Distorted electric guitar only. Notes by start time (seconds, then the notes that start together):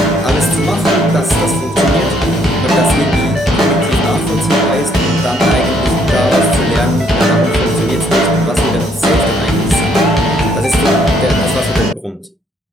Already playing: A2 E3
0.28 C3 G3
0.39 A2 E3
0.51 A2 E3
0.62 A2 E3
0.74 A2 E3
0.85 A2 E3
0.96 A2 E3
1.30 A2 E3
1.42 A2 E3
1.53 muted distorted electric guitar stroke
1.76 A2 E3
1.88 C3 G3 C4
2.22 A2 E3
2.33 A2 E3
2.44 G2 D3 G3
2.67 A2 E3
2.89 D#3 A#3 D#4
3.13 A2 E3
3.46 A2 E3
3.59 A2 E3
3.91 C3 G3
4.04 A2 E3
4.16 A2 E3
4.27 A2 E3
4.38 A2 E3
4.50 A2 E3
4.61 A2 E3
4.94 A2 E3
5.06 A2 E3
5.18 muted distorted electric guitar stroke
5.40 A2 E3
5.51 C3 G3 C4
5.85 A2 E3
5.97 A2 E3
6.08 G2 D3 G3
6.30 A2 E3
6.52 D#3 A#3 D#4
6.76 A2 E3
7.09 A2 E3
7.21 A2 E3
7.54 C3 G3
7.65 A2 E3
7.78 A2 E3
7.89 A2 E3
8.01 A2 E3
8.12 A2 E3
8.25 A2 E3
8.58 A2 E3
8.69 A2 E3
8.81 muted distorted electric guitar stroke
9.03 A2 E3
9.14 C3 G3 C4
9.49 A2 E3
9.59 A2 E3
9.70 G2 D3 G3
9.94 A2 E3
10.17 D#3 A#3 D#4
10.40 A2 E3
10.72 A2 E3
10.85 A2 E3
11.07 D3 A3 D4
11.29 G3 D4
11.41 E3 B3
11.52 A2 E3 A3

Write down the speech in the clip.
alles zu machen, dass das funktioniert oder das irgendwie kognitiv nachvollziehbar ist und dann eigentlich daraus zu lernen, ja, warum funktioniert es nicht und was würde uns Safe dann eigentlich sagen. Das ist so, der, das war so der Grund,